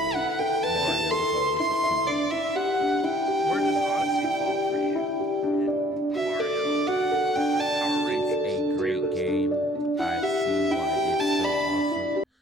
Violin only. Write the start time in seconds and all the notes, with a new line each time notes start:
Already playing: B5
0.14 F#5
0.39 G5
0.63 A5
1.10 C6
1.58 C6
2.07 D5
2.31 E5
2.56 F#5
3.03 G5
6.15 E5
6.39 D5
6.87 F#5
7.36 G5
7.60 A5
9.99 F#5
10.23 E5
10.72 G5
11.20 A5
11.44 B5